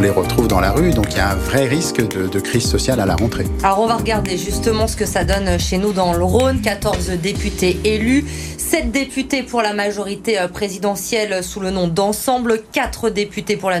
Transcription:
0.00 0.20 A#3 loud
0.00 0.20 D4 medium
0.00 0.21 F4 medium
0.00 0.21 G4 loud
0.00 0.25 D#5 loud
0.12 shaker soft
0.23 0.87 A#1 medium
0.23 0.47 A#3 loud
0.23 0.47 D4 medium
0.23 0.48 F4 medium
0.23 0.48 G4 loud
0.23 0.32 G5 loud
0.23 shaker medium
0.38 closed hi-hat medium
0.38 high conga medium
0.38 shaker soft
0.49 0.88 A#3 medium
0.49 0.88 D4 medium
0.49 0.89 F4 medium
0.49 0.89 G4 medium
0.49 0.76 F5 loud
0.49 kick loud
0.49 closed hi-hat medium
0.49 shaker soft
0.66 muted conga medium
0.66 low conga medium
0.66 shaker soft
0.77 1.27 D#5 loud
0.77 closed hi-hat soft
0.77 low conga medium
0.77 shaker medium
0.91 1.13 D#2 loud
0.91 1.27 D3 medium
0.91 1.27 A#3 medium
0.91 1.28 F4 medium
0.91 1.28 G4 loud
0.91 kick loud
0.91 closed hi-hat medium
0.91 low conga medium
0.91 shaker soft
1.04 finger snap loud
1.04 closed hi-hat medium
1.04 shaker soft
1.19 1.28 D#2 loud
1.19 shaker soft
1.29 1.46 A#3 medium
1.29 1.47 D4 medium
1.29 1.47 F4 medium
1.29 1.47 G4 medium
1.29 2.34 A#4 medium
1.29 kick loud
1.29 closed hi-hat soft
1.29 shaker medium
1.46 closed hi-hat soft
1.46 shaker soft
1.57 closed hi-hat medium
1.57 shaker soft
1.71 1.81 A#3 loud
1.71 1.81 D4 medium
1.71 1.82 F4 medium
1.71 1.82 G4 loud
1.71 high conga medium
1.71 shaker soft
1.83 2.22 A#3 medium
1.83 2.22 D4 medium
1.83 2.23 F4 medium
1.83 2.23 G4 medium
1.83 muted conga medium
1.83 shaker medium
2.00 finger snap soft
2.00 closed hi-hat soft
2.00 high conga medium
2.00 shaker soft
2.11 finger snap loud
2.11 closed hi-hat medium
2.11 shaker soft
2.25 2.61 A#3 medium
2.25 2.61 D4 medium
2.25 2.62 F4 medium
2.25 2.62 G4 medium
2.25 shaker soft
2.39 shaker medium
2.53 closed hi-hat soft
2.53 high conga medium
2.53 shaker soft
2.64 3.03 G#3 medium
2.64 3.03 C4 medium
2.64 3.03 D#4 medium
2.64 3.03 G4 medium
2.64 kick loud
2.64 shaker soft
2.81 shaker soft
2.91 low conga medium
2.91 shaker medium
3.06 3.27 F2 medium
3.06 3.42 G#3 medium
3.06 3.42 C4 medium
3.06 3.42 D#4 medium
3.06 3.43 G4 medium
3.06 kick medium
3.06 low conga medium
3.06 shaker soft
3.18 finger snap medium
3.18 shaker soft
3.33 3.42 F2 medium
3.33 shaker soft
3.44 3.61 G#3 medium
3.44 3.62 C4 medium
3.44 3.62 D#4 medium
3.44 3.62 G4 medium
3.44 kick loud
3.44 shaker medium
3.61 shaker soft
3.72 shaker soft
3.85 4.09 G#3 medium
3.85 4.10 C4 medium
3.85 4.10 D#4 medium
3.85 4.10 G4 medium
3.85 high conga medium
3.85 shaker soft
3.98 kick medium
3.98 low conga medium
3.98 shaker medium
4.13 4.23 C2 loud
4.13 4.49 G#3 medium
4.13 4.49 C4 medium
4.13 4.49 D#4 medium
4.13 4.50 G4 loud
4.13 high conga medium
4.13 shaker soft
4.25 finger snap medium
4.25 shaker soft
4.42 shaker soft
4.51 5.16 F1 medium
4.51 4.75 G#3 medium
4.51 4.76 C4 medium
4.51 4.76 D#4 medium
4.51 4.76 G4 medium
4.51 shaker medium
4.68 high conga medium
4.68 shaker soft
4.79 kick loud
4.79 shaker soft
4.96 shaker soft
5.05 low conga medium
5.05 shaker medium
5.21 5.42 F2 medium
5.21 kick medium
5.21 low conga medium
5.21 shaker soft
5.33 finger snap medium
5.33 shaker soft
5.48 5.57 F2 medium
5.48 shaker soft
5.59 kick medium
5.59 shaker medium
5.75 shaker soft
5.87 shaker soft
6.02 high conga medium
6.02 shaker soft
6.13 6.54 F2 loud
6.13 shaker medium
6.28 high conga medium
6.28 shaker soft
6.40 finger snap medium
6.40 shaker soft
6.55 6.64 G#2 medium
6.55 shaker soft
6.66 6.78 D#2 medium
6.66 shaker medium
6.82 6.91 D#2 medium
6.82 high conga medium
6.82 shaker soft
6.90 7.09 D#2 medium
6.90 7.08 A#3 medium
6.90 7.09 D4 medium
6.90 7.10 F4 medium
6.90 kick medium
6.90 snare medium
6.95 7.11 G4 medium
7.33 8.50 D#2 medium
7.33 11.32 A#3 medium
7.33 11.34 D4 medium
7.33 kick medium
7.33 crash medium
7.37 11.36 F4 medium
7.37 11.38 G4 medium

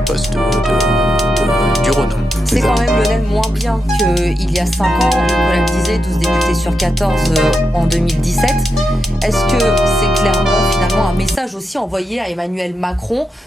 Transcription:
0.00 downlifter medium
0.07 2.29 D#1 medium
0.07 closed hi-hat medium
0.24 closed hi-hat medium
0.35 0.60 F4 medium
0.35 0.61 G4 medium
0.35 0.61 A#4 medium
0.35 0.60 D5 medium
0.52 closed hi-hat soft
0.63 1.45 F4 medium
0.63 1.45 G4 medium
0.63 1.45 A#4 medium
0.63 1.45 D#5 loud
0.63 1.43 D#5 medium
0.80 closed hi-hat medium
1.19 closed hi-hat medium
1.37 closed hi-hat medium
1.47 1.88 F4 medium
1.47 1.88 G4 medium
1.47 1.88 A#4 medium
1.47 1.88 D5 loud
1.75 closed hi-hat medium
1.92 2.05 F4 medium
1.92 2.05 G4 medium
1.92 2.05 A#4 medium
1.92 2.05 D5 medium
1.92 closed hi-hat medium
2.31 4.53 G#1 medium
2.31 closed hi-hat medium
2.49 closed hi-hat medium
2.59 2.78 D4 medium
2.59 2.78 G4 medium
2.59 2.78 A#4 medium
2.59 2.78 C5 medium
2.77 closed hi-hat soft
2.87 3.06 D4 medium
2.87 3.06 G4 medium
2.87 3.06 A#4 medium
2.87 3.06 C5 medium
2.87 2.98 D#5 medium
3.05 3.11 D#5 medium
3.05 closed hi-hat medium
3.44 closed hi-hat medium
3.61 closed hi-hat medium
3.89 3.96 G#5 medium
3.99 4.11 G#5 medium
3.99 closed hi-hat medium
4.17 closed hi-hat medium
4.56 6.78 A#1 medium
4.56 closed hi-hat medium
4.73 closed hi-hat medium
4.83 5.09 D#4 medium
4.83 5.09 F4 medium
4.83 5.09 G#4 medium
4.83 5.09 C5 medium
4.83 4.95 A#5 medium
5.01 5.08 A#5 medium
5.01 closed hi-hat soft
5.11 5.93 D#4 medium
5.11 5.93 F4 medium
5.11 5.93 G#4 medium
5.11 5.93 C5 loud
5.11 5.68 G#5 medium
5.11 closed hi-hat medium
5.29 closed hi-hat soft
5.68 closed hi-hat medium
5.85 closed hi-hat soft
6.24 6.49 D#4 medium
6.24 6.49 F4 medium
6.24 6.49 G#4 medium
6.24 6.49 C5 loud
6.24 closed hi-hat medium
6.41 closed hi-hat medium
6.80 9.02 F1 medium
6.80 closed hi-hat medium
6.97 closed hi-hat soft
7.08 7.26 D#4 medium
7.08 7.26 G4 medium
7.08 7.26 G#4 medium
7.08 7.26 C5 medium
7.25 closed hi-hat soft
7.36 7.54 D#4 medium
7.36 7.54 G4 medium
7.36 7.54 G#4 medium
7.36 7.54 C5 medium
7.36 7.47 D#5 medium
7.36 closed hi-hat medium
7.53 7.60 D#5 medium
7.53 closed hi-hat soft
7.92 closed hi-hat medium
8.10 closed hi-hat soft
8.38 8.44 G#5 medium
8.48 8.59 G#5 medium
8.48 closed hi-hat medium
8.65 closed hi-hat medium
8.77 8.93 D#5 medium
9.04 11.26 D#1 medium
9.04 closed hi-hat medium
9.22 closed hi-hat soft
9.32 9.58 F4 medium
9.32 9.58 G4 medium
9.32 9.58 A#4 medium
9.32 9.58 D5 medium
9.49 closed hi-hat soft
9.60 10.42 F4 medium
9.60 10.42 G4 medium
9.60 10.42 A#4 medium
9.60 10.42 D#5 loud
9.60 10.40 D#5 loud
9.60 closed hi-hat medium
9.77 closed hi-hat soft
10.16 closed hi-hat medium
10.34 closed hi-hat soft
10.44 10.86 F4 loud
10.44 10.86 G4 medium
10.44 10.86 A#4 medium
10.44 10.86 D5 loud
10.72 closed hi-hat medium
10.90 11.02 F4 medium
10.90 11.02 G4 medium
10.90 11.02 A#4 medium
10.90 11.02 D5 medium
10.90 closed hi-hat soft
11.28 11.35 G#1 medium
11.28 closed hi-hat medium

